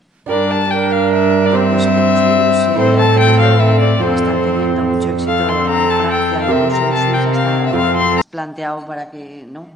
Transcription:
0.26 2.74 G2 soft
0.26 1.49 D4 soft
0.26 1.49 G4 soft
0.26 1.50 A#4 soft
0.26 0.52 D5 medium
0.31 2.74 G2 medium
0.31 0.69 D4 medium
0.31 0.69 A#4 medium
0.51 0.72 A5 medium
0.71 1.56 D4 medium
0.71 1.56 A#4 medium
0.71 0.93 G5 medium
0.92 1.13 F5 medium
1.13 1.47 E5 medium
1.46 1.56 D5 medium
1.51 2.73 C4 soft
1.51 2.78 C4 medium
1.51 2.73 G4 soft
1.51 2.74 C5 soft
1.51 2.77 C5 medium
1.51 2.78 E5 loud
2.74 3.98 A2 medium
2.74 3.96 C4 soft
2.74 3.97 E4 soft
2.74 3.97 A4 medium
2.78 3.99 A2 medium
2.78 3.59 C4 medium
2.78 3.59 A4 medium
2.78 2.98 C5 medium
2.99 3.19 A5 medium
3.20 3.39 G5 medium
3.39 3.62 F5 medium
3.60 4.01 C4 medium
3.60 4.01 A4 medium
3.60 3.80 E5 medium
3.81 4.03 D5 medium
3.98 6.53 F2 medium
3.98 6.45 C4 soft
3.98 5.04 C4 medium
3.98 6.46 F4 soft
3.98 6.46 A4 soft
3.98 5.04 A4 medium
3.98 5.06 C5 medium
4.02 6.47 F2 soft
5.26 6.47 C4 medium
5.26 6.52 A4 medium
5.26 5.50 F5 medium
5.49 5.69 C6 medium
5.69 5.91 A#5 medium
5.90 6.10 A5 medium
6.11 6.40 G5 medium
6.42 6.53 F5 medium
6.47 7.71 C3 soft
6.47 7.69 C4 soft
6.47 7.70 G4 soft
6.47 7.70 A#4 soft
6.47 7.76 A#4 medium
6.51 7.74 C3 medium
6.51 7.72 C4 medium
6.51 6.72 E5 medium
6.72 6.92 A#5 medium
6.93 7.13 A5 medium
7.14 7.22 G5 medium
7.34 7.64 F5 medium
7.66 7.75 E5 medium
7.71 8.22 C4 medium
7.71 8.22 F4 soft
7.71 8.22 A4 medium
7.75 8.22 F2 medium
7.75 7.95 F5 medium
7.97 8.16 C6 medium
8.17 8.22 A#5 loud

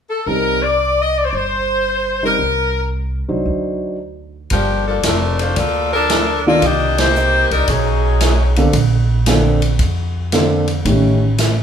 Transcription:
0.10 0.26 A4 medium
0.26 1.29 C2 medium
0.26 0.60 G3 soft
0.26 0.60 C4 soft
0.26 0.59 D#4 soft
0.26 0.62 A#4 medium
0.26 0.60 A#4 soft
0.63 1.02 D5 medium
1.02 1.15 D#5 medium
1.17 1.22 D5 medium
1.24 1.29 C5 medium
1.29 2.35 G1 medium
1.29 1.34 D5 medium
1.35 2.23 C5 medium
2.23 2.38 G3 medium
2.23 2.38 C4 soft
2.23 2.38 D#4 soft
2.23 2.38 G4 medium
2.23 2.90 A#4 medium
2.39 3.24 C2 medium
3.28 3.45 C2 medium
3.28 3.95 F#3 soft
3.28 3.95 D4 soft
3.28 3.95 D#4 soft
3.28 3.95 C5 medium
3.46 4.48 D2 medium
4.50 5.00 G1 medium
4.50 4.85 F3 medium
4.50 4.85 A#3 medium
4.50 4.85 D4 medium
4.50 4.85 G4 medium
4.50 kick soft
4.50 ride medium
4.87 5.03 F3 medium
4.87 5.03 A#3 medium
4.87 5.03 D4 medium
4.87 5.03 A4 medium
5.03 5.54 F1 medium
5.03 5.38 F3 medium
5.03 5.38 A3 medium
5.03 5.39 D4 medium
5.03 5.38 A#4 medium
5.03 snare medium
5.03 hi-hat pedal medium
5.03 ride medium
5.39 5.57 A3 medium
5.39 5.57 D4 medium
5.39 5.56 F4 medium
5.39 5.57 C5 medium
5.39 ride soft
5.56 6.59 D2 medium
5.56 5.93 A#3 medium
5.56 5.93 F4 medium
5.56 5.92 A4 medium
5.56 5.93 D5 medium
5.56 kick soft
5.56 ride medium
5.93 6.42 F3 medium
5.93 6.42 D4 medium
5.93 6.43 A4 medium
5.93 6.42 A#4 medium
6.10 snare medium
6.10 hi-hat pedal soft
6.10 ride medium
6.46 6.61 D#3 medium
6.46 6.62 A#3 soft
6.46 6.64 A#3 medium
6.46 6.62 D4 medium
6.46 6.62 F4 medium
6.46 6.64 F4 medium
6.46 6.64 A4 medium
6.46 6.64 D5 medium
6.62 7.47 C2 medium
6.62 6.98 A#3 medium
6.62 7.00 D4 medium
6.62 6.98 G4 medium
6.62 7.00 D#5 medium
6.62 kick soft
6.62 ride medium
6.98 7.52 A#3 medium
6.98 7.51 D#4 medium
6.98 7.52 G4 medium
6.98 7.52 C5 loud
6.98 snare medium
6.98 ride medium
7.16 hi-hat pedal medium
7.51 7.67 C2 medium
7.51 7.68 G3 medium
7.51 7.68 D4 medium
7.51 7.68 D#4 medium
7.51 7.68 A#4 medium
7.51 ride soft
7.68 8.70 B1 medium
7.68 8.58 F#3 medium
7.68 8.58 C#4 medium
7.68 8.58 D#4 medium
7.68 8.58 G#4 medium
7.68 kick soft
7.68 ride medium
8.21 snare medium
8.21 hi-hat pedal medium
8.21 ride medium
8.56 8.73 D3 medium
8.56 8.73 A#3 soft
8.56 8.73 C4 medium
8.56 8.73 A4 medium
8.56 ride soft
8.73 9.75 A#1 medium
8.73 kick soft
8.73 ride medium
9.26 9.60 D3 medium
9.26 9.60 A#3 soft
9.26 9.60 C4 soft
9.26 9.60 A4 medium
9.26 snare medium
9.26 hi-hat pedal medium
9.26 ride medium
9.62 ride soft
9.79 10.81 F2 medium
9.79 kick soft
9.79 ride soft
10.32 10.65 D3 medium
10.32 10.65 A#3 soft
10.32 10.65 C4 soft
10.32 10.65 A4 medium
10.32 snare medium
10.32 hi-hat pedal medium
10.32 ride medium
10.68 ride soft
10.85 11.62 A1 medium
10.85 11.18 D#3 soft
10.85 11.18 A3 soft
10.85 11.18 C#4 soft
10.85 11.18 G4 medium
10.85 kick soft
10.85 ride medium
11.38 snare medium
11.38 hi-hat pedal medium
11.38 ride medium

